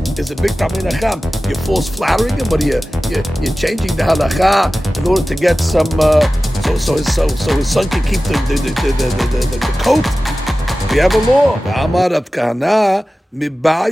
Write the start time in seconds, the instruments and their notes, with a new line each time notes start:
0.06 detuned saw bass E1, acid bass E3, open hi-hat
0.16 detuned saw bass E1, closed hi-hat
0.27 closed hi-hat
0.38 detuned saw bass E1, acid bass E2, closed hi-hat
0.48 detuned saw bass E1, acid bass A2, open hi-hat
0.59 detuned saw bass E1, acid bass G2, closed hi-hat
0.69 acid bass E1, closed hi-hat
0.75 closed hi-hat
0.80 detuned saw bass E1, acid bass E2, closed hi-hat
0.90 detuned saw bass E1, acid bass E3, open hi-hat
1.02 detuned saw bass E1, closed hi-hat
1.12 closed hi-hat
1.23 detuned saw bass E1, acid bass E2, closed hi-hat
1.33 detuned saw bass E1, acid bass A2, open hi-hat
1.44 detuned saw bass E1, acid bass G2, closed hi-hat
1.54 acid bass E1, closed hi-hat
1.65 detuned saw bass E1, acid bass E2, closed hi-hat
1.76 detuned saw bass E1, acid bass E3, open hi-hat
1.87 detuned saw bass E1, closed hi-hat
1.97 closed hi-hat
2.08 detuned saw bass E1, acid bass E2, open hi-hat
2.18 detuned saw bass E1, acid bass A2, open hi-hat
2.29 detuned saw bass E1, acid bass G2, closed hi-hat
2.40 acid bass E1, closed hi-hat
2.45 closed hi-hat
2.51 detuned saw bass E1, acid bass E2, closed hi-hat
2.61 detuned saw bass E1, acid bass E3, open hi-hat
2.72 detuned saw bass E1, closed hi-hat
2.82 closed hi-hat
2.93 detuned saw bass E1, acid bass E2, closed hi-hat
3.03 detuned saw bass E1, acid bass A2, open hi-hat
3.14 detuned saw bass E1, acid bass G2, closed hi-hat
3.25 acid bass E1, closed hi-hat
3.36 detuned saw bass E1, acid bass E2, closed hi-hat
3.46 detuned saw bass E1, acid bass E3, open hi-hat
3.57 detuned saw bass E1, closed hi-hat
3.67 closed hi-hat
3.78 detuned saw bass E1, acid bass E2, closed hi-hat
3.89 detuned saw bass E1, acid bass A2, open hi-hat
3.99 detuned saw bass E1, acid bass G2, closed hi-hat
4.10 acid bass E1, closed hi-hat
4.15 closed hi-hat
4.21 detuned saw bass E1, acid bass E2, closed hi-hat
4.31 detuned saw bass E1, acid bass E3, open hi-hat
4.42 detuned saw bass E1, closed hi-hat
4.52 closed hi-hat
4.63 detuned saw bass E1, acid bass E2, closed hi-hat
4.74 detuned saw bass E1, acid bass A2, open hi-hat
4.85 detuned saw bass E1, acid bass G2, closed hi-hat
4.95 acid bass E1, closed hi-hat
5.06 detuned saw bass E1, acid bass E2, closed hi-hat
5.16 detuned saw bass E1, acid bass E3, open hi-hat
5.27 detuned saw bass E1, closed hi-hat
5.37 closed hi-hat
5.48 detuned saw bass E1, acid bass E2, open hi-hat
5.59 detuned saw bass E2, acid bass E2, open hi-hat
5.70 detuned saw bass E1, acid bass D2, closed hi-hat
5.80 acid bass B2, closed hi-hat
5.86 closed hi-hat
5.91 detuned saw bass E1, acid bass E2, closed hi-hat
6.01 detuned saw bass E1, acid bass D2, open hi-hat
6.12 detuned saw bass E2, closed hi-hat
6.23 kick, clap, closed hi-hat, shaker
6.33 detuned saw bass E1, acid bass E2, closed hi-hat, shaker
6.44 detuned saw bass E1, acid bass A2, mid tom, open hi-hat, shaker
6.55 detuned saw bass E1, acid bass G2, closed hi-hat, shaker
6.65 acid bass E1, kick, clap, closed hi-hat, shaker
6.76 detuned saw bass E1, acid bass E2, closed hi-hat, mid tom, shaker
6.86 detuned saw bass E1, acid bass E3, open hi-hat, shaker
6.97 detuned saw bass E1, closed hi-hat, shaker
7.08 kick, clap, closed hi-hat, mid tom, shaker
7.19 detuned saw bass E1, acid bass E2, closed hi-hat, shaker
7.29 detuned saw bass E1, acid bass A2, kick, open hi-hat, shaker
7.40 detuned saw bass E1, acid bass G2, closed hi-hat, mid tom, shaker
7.50 acid bass E1, kick, clap, closed hi-hat, shaker
7.56 closed hi-hat
7.61 detuned saw bass E1, acid bass E2, closed hi-hat, shaker
7.71 detuned saw bass E1, acid bass E3, mid tom, open hi-hat, shaker
7.82 detuned saw bass E1, closed hi-hat, shaker
7.93 kick, clap, closed hi-hat, shaker
8.04 detuned saw bass E1, acid bass E2, closed hi-hat, mid tom, shaker
8.14 detuned saw bass E1, acid bass A2, open hi-hat, shaker
8.25 detuned saw bass E1, acid bass G2, closed hi-hat, shaker
8.35 acid bass E1, kick, clap, closed hi-hat, mid tom, shaker
8.46 detuned saw bass E1, acid bass E2, closed hi-hat, shaker
8.57 detuned saw bass E1, acid bass E3, open hi-hat, shaker
8.67 detuned saw bass E1, closed hi-hat, mid tom, shaker
8.78 kick, clap, closed hi-hat, shaker
8.89 detuned saw bass E1, acid bass E2, open hi-hat, shaker
8.99 detuned saw bass E1, acid bass A2, mid tom, open hi-hat, shaker
9.10 detuned saw bass E1, acid bass G2, closed hi-hat, shaker
9.21 acid bass E1, kick, clap, closed hi-hat, shaker
9.26 closed hi-hat
9.31 detuned saw bass E1, acid bass E2, closed hi-hat, mid tom, shaker
9.42 detuned saw bass E1, acid bass E3, open hi-hat, shaker
9.53 detuned saw bass E1, closed hi-hat, shaker
9.63 kick, clap, closed hi-hat, mid tom, shaker
9.74 detuned saw bass E1, acid bass E2, closed hi-hat, shaker
9.84 detuned saw bass E1, acid bass A2, clap, open hi-hat, shaker
9.95 detuned saw bass E1, acid bass G2, closed hi-hat, mid tom, shaker
10.06 acid bass E1, kick, clap, closed hi-hat, shaker
10.16 detuned saw bass E1, acid bass E2, closed hi-hat, shaker
10.27 detuned saw bass E1, acid bass E3, clap, mid tom, open hi-hat, shaker
10.38 detuned saw bass E1, closed hi-hat, shaker
10.48 kick, clap, closed hi-hat, shaker
10.59 detuned saw bass E1, acid bass E2, closed hi-hat, mid tom, shaker
10.69 detuned saw bass E1, acid bass A2, kick, clap, open hi-hat, shaker
10.80 detuned saw bass E1, acid bass G2, closed hi-hat, shaker
10.91 acid bass E1, kick, clap, closed hi-hat, mid tom, shaker
10.96 closed hi-hat
11.02 detuned saw bass E1, acid bass E2, closed hi-hat, shaker
11.12 detuned saw bass E1, acid bass E3, clap, open hi-hat, shaker
11.23 detuned saw bass E1, closed hi-hat, mid tom, shaker
11.44 acid bass E2
11.54 acid bass A2
11.65 acid bass G2
11.76 acid bass E1
11.87 acid bass E2
11.97 acid bass E3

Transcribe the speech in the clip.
is a big Tamei Nacham. You're false flattering him, or you you you're changing the halacha in order to get some. Uh, so so his so so his son can keep the the the the the, the, the, the coat. We have a law. This